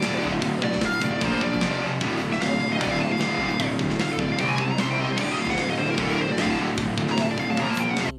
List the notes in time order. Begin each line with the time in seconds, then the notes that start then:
Already playing: D2 A2 D3 A3 F4 D5
0.02 D1 D2 A2 D3, snare, open hi-hat
0.22 D1 D2 A2 D3 A3 F4
0.33 D2 A2
0.42 D1 D2 A2 D3 A3 F4, kick, open hi-hat
0.62 D1 D2 A2 D5, kick
0.72 D2 A2, snare
0.81 D1 D2 A2 F5, snare, open hi-hat
1.02 D1 D2 A2 D5, kick
1.11 D2 A2
1.21 A#1 A#2 F3 A#3, kick, open hi-hat
1.25 C5
1.41 A#2 F3 D5, kick
1.53 A#2 F3
1.61 F1 F2 C3 F3, snare, open hi-hat
1.81 F1 F2 C3 F3
1.92 F2 C3
2.00 D1 D2 A2 D3, kick, open hi-hat
2.05 A3 F4
2.20 D1 D2 A2
2.30 D2 A2 E5, snare
2.40 D1 D2 A2 F5, snare, open hi-hat
2.60 D1 D2 A2
2.70 D2 A2 D#5
2.79 D1 D2 A2 D3 D5, kick, open hi-hat
2.91 F5
3.00 D2 A2 A5
3.09 D2 A2 F5
3.19 D1 D2 A2 D3, snare, open hi-hat
3.40 D1 D2 A2 D3 A3 F4
3.44 D2
3.51 D2 A2
3.60 D1 D2 A2 D3 A3, kick, open hi-hat
3.64 F4
3.79 D1 D2 A2, kick
3.90 D2 A2, snare
3.99 D1 D2 A2 F5, snare, open hi-hat
4.12 A4
4.19 D1 D2 A2 D5, kick
4.29 D2 A2 F5
4.39 C2 C3 G3 C4 G5, kick, open hi-hat
4.49 G#5
4.58 C3 G3 A5, kick
4.68 C3 G3 A#5
4.78 C2 C3 G3 C4 C6, snare, open hi-hat
4.84 C4
4.91 G5
4.97 C2 C3 G3 C4 D#5
5.07 C3 G3
5.12 D2 C5
5.17 D1 A2 D3 D5, kick, crash
5.21 A3 F4
5.32 D#5
5.38 D1 D2 A2 F5
5.47 D2 A2 F#5, snare
5.57 D1 D2 A2 F5, snare, open hi-hat
5.70 D#5
5.77 D1 D2 A2 C5
5.88 D2 A2 A#4
5.97 D1 D2 A2 D3 A4, kick, open hi-hat
6.11 A#4
6.18 D2 A2 C5
6.28 D2 A2 D5
6.38 D1 D2 A2 D3, snare, open hi-hat
6.42 F5
6.50 A5
6.58 D1 D2 A2 D3 A3 F4
6.64 D2
6.68 D2 A2
6.77 D1 D2 A2 D3 A3, kick, open hi-hat
6.82 F4
6.97 D1 D2 A2, kick
7.07 D2 A2, snare
7.12 A#5
7.17 D1 D2 A2, snare, open hi-hat
7.22 A5
7.30 D5
7.38 D1 D2 A2 F5, kick
7.50 D2 A2 A5
7.57 A#1 A#2 F3 A#3 A#5, kick, open hi-hat
7.71 A5
7.77 A#2 F3 G5, kick
7.89 A#2 F3 F#5
7.96 F1, snare, open hi-hat
8.00 F2 C3 F3 F5
8.07 D#5